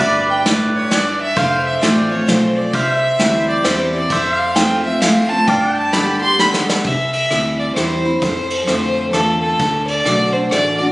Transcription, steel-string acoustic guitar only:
0.00 0.88 G2 medium
0.46 0.90 A2 medium
0.91 1.35 G2 medium
1.36 2.25 F2 medium
1.81 2.09 F3 medium
1.81 2.10 A3 medium
1.81 2.10 C4 medium
1.81 2.08 F4 medium
2.09 2.28 C4 medium
2.09 2.27 F4 medium
2.28 2.72 F3 medium
2.28 2.73 A3 medium
2.28 2.73 C4 medium
2.28 2.73 F4 loud
2.73 3.62 C3 medium
3.19 3.63 E3 medium
3.19 3.63 G3 medium
3.19 3.64 C4 medium
3.19 3.64 E4 medium
3.64 3.92 E3 medium
3.64 3.92 G3 medium
3.64 3.93 C4 medium
3.64 3.92 E4 medium
3.93 4.11 C4 medium
3.93 4.10 E4 medium
4.11 4.99 F2 medium
4.56 4.83 F3 medium
4.56 4.84 A3 medium
4.56 4.84 C4 medium
4.56 4.83 F4 loud
4.84 5.02 C4 medium
4.84 5.01 F4 medium
5.02 5.29 F3 medium
5.02 5.30 A3 medium
5.02 5.30 C4 medium
5.02 5.29 F4 medium
5.30 5.48 C4 medium
5.30 5.48 F4 medium
5.48 6.36 G2 medium
5.94 6.21 D3 medium
5.94 6.21 G3 medium
5.94 6.22 B3 medium
5.94 6.21 G4 medium
6.22 6.39 B3 medium
6.22 6.39 G4 medium
6.39 6.83 D3 medium
6.39 6.84 G3 medium
6.39 6.84 B3 medium
6.39 6.84 G4 medium
6.84 7.73 C3 medium
7.31 7.75 E3 soft
7.31 7.75 G3 medium
7.31 7.76 C4 medium
7.31 7.76 E4 medium
7.77 8.04 E3 medium
7.77 8.04 G3 soft
7.77 8.05 C4 medium
7.77 8.04 E4 medium
8.05 8.23 C4 soft
8.05 8.22 E4 medium
8.22 9.11 F2 medium
8.67 9.12 D3 medium
8.67 9.13 A3 medium
8.67 9.13 C4 medium
8.67 9.13 F4 medium
9.14 9.58 D3 medium
9.14 9.59 A3 medium
9.14 9.59 C4 medium
9.14 9.59 F4 medium
9.59 10.05 D3 medium
10.06 10.33 D3 medium
10.06 10.33 A3 soft
10.06 10.34 D4 medium
10.06 10.32 F#4 medium
10.34 10.52 D4 medium
10.34 10.51 F#4 medium
10.52 10.79 D3 medium
10.52 10.79 A3 medium
10.52 10.80 D4 medium
10.52 10.79 F#4 medium
10.80 10.92 D4 soft
10.80 10.92 F#4 medium

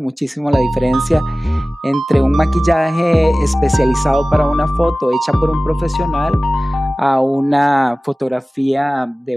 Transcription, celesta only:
0.53 0.71 G6 medium
0.73 1.11 D#6 medium
1.13 1.31 D6 medium
1.34 1.62 D#6 medium
1.64 2.11 D6 medium
2.13 2.31 D#6 loud
2.34 2.71 D6 medium
2.73 2.91 C6 medium
2.95 3.22 D6 medium
3.23 3.32 A#5 medium
3.34 3.51 C6 medium
3.54 3.71 G5 medium
3.74 3.91 G6 loud
3.94 4.31 D6 medium
4.34 4.51 C6 medium
4.53 4.81 D6 medium
4.84 5.31 C6 medium
5.33 5.50 D6 medium
5.53 5.91 C6 medium
5.93 6.11 A#5 medium
6.13 6.42 D6 medium
6.43 6.52 A#5 medium
6.54 6.71 C6 medium
6.73 6.91 G5 medium

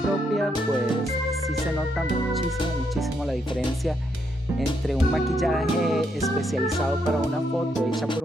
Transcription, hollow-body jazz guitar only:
0.04 0.35 D3 medium
0.04 0.35 A3 medium
0.04 0.36 C4 medium
0.04 0.36 F4 medium
0.90 1.05 D3 medium
0.90 1.05 A3 medium
0.90 1.06 C4 medium
0.90 1.06 F4 medium
2.10 2.41 F#3 medium
2.10 2.41 B3 medium
2.10 2.42 C#4 medium
2.96 3.11 F3 medium
2.96 3.12 B3 medium
2.96 3.11 D4 medium
4.49 4.65 F3 medium
4.49 4.65 A#3 medium
4.49 4.65 C4 medium
5.01 5.66 A#3 medium
5.01 5.66 C4 medium
5.68 6.00 F3 medium
5.68 6.00 A#3 medium
5.68 6.00 C4 medium
6.22 6.52 F3 medium
6.22 6.53 A#3 medium
6.22 6.53 C4 medium
7.07 7.22 A#3 medium
7.07 7.23 E4 medium
7.07 7.23 A4 medium
7.75 8.07 A#3 medium
7.75 8.07 E4 medium
7.75 8.07 A4 medium

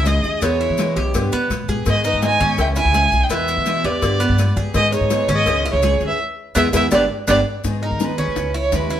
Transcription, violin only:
0.07 0.45 D#5 medium
0.43 0.97 C#5 medium
1.90 2.05 D#5 loud
2.07 2.22 D#5 medium
2.25 2.57 G#5 loud
2.60 2.68 G5 loud
2.78 3.25 G#5 loud
3.23 3.33 G5 medium
3.31 3.87 E5 loud
3.85 4.57 D5 loud
4.75 4.92 D#5 loud
4.94 5.32 C#5 loud
5.35 5.69 D#5 loud
5.72 6.05 C#5 medium
6.08 6.19 E5 medium
6.57 6.68 E5 medium
6.76 6.87 E5 loud
6.94 7.05 D5 medium
7.30 7.41 D5 loud
7.84 8.06 A#4 medium
8.05 8.56 B4 medium
8.57 8.77 C#5 loud
8.76 8.99 B4 medium

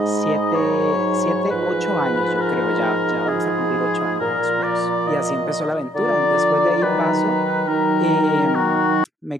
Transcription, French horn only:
0.00 0.41 G#3 soft
0.58 1.50 F#3 soft
1.51 3.27 F3 soft
3.31 4.19 F3 soft
4.22 5.64 F3 soft
5.95 6.78 F3 soft
6.82 7.66 F#3 medium
7.68 8.53 F#3 medium
8.54 9.04 F#3 medium

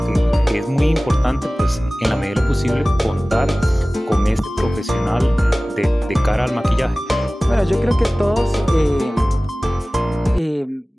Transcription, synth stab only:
0.00 0.29 D4 loud
0.00 0.29 F4 medium
0.00 0.29 A#4 loud
0.33 0.75 D4 medium
0.33 0.75 F4 medium
0.33 0.75 A#4 medium
0.78 1.08 D4 medium
0.78 1.08 F4 medium
0.78 1.08 A#4 medium
1.10 1.32 D4 medium
1.10 1.32 D#4 medium
1.10 1.32 C5 loud
1.59 1.79 D4 medium
1.59 1.79 D#4 medium
1.59 1.79 C5 medium
2.36 2.81 A#3 loud
2.36 2.81 F4 medium
2.36 2.81 G4 loud
2.85 3.28 A#3 medium
2.85 3.28 F4 medium
2.85 3.28 G4 medium
3.31 3.60 A#3 medium
3.31 3.60 F4 medium
3.31 3.61 G4 medium
3.62 3.85 C4 medium
3.62 3.85 F4 medium
3.62 3.85 A4 loud
4.12 4.31 C4 medium
4.12 4.31 F4 medium
4.12 4.31 A4 medium
4.89 5.34 D4 loud
4.89 5.34 F4 medium
4.89 5.34 A#4 loud
5.38 5.80 D4 medium
5.38 5.80 F4 medium
5.38 5.81 A#4 medium
5.83 6.13 D4 medium
5.83 6.13 F4 medium
5.83 6.13 A#4 medium
6.15 6.37 D4 medium
6.15 6.37 D#4 medium
6.15 6.37 C5 loud
6.64 6.84 D4 medium
6.64 6.84 D#4 medium
6.64 6.84 C5 medium
7.41 7.86 A#3 loud
7.41 7.87 F4 medium
7.41 7.87 G4 loud
7.90 8.33 A#3 medium
7.90 8.33 F4 medium
7.90 8.33 G4 medium
8.36 8.65 A#3 medium
8.36 8.66 F4 medium
8.36 8.66 G4 medium
8.67 8.90 C4 medium
8.67 8.90 F4 medium
8.67 8.90 A4 loud
9.17 9.36 C4 medium
9.17 9.37 F4 medium
9.17 9.37 A4 medium
9.94 10.38 D4 loud
9.94 10.38 F4 medium
9.94 10.38 A#4 loud

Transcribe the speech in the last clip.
que, que es muy importante, pues, en la medida de lo posible, contar con ese profesional de, cara al maquillaje? Bueno, yo creo que todos eh, eh,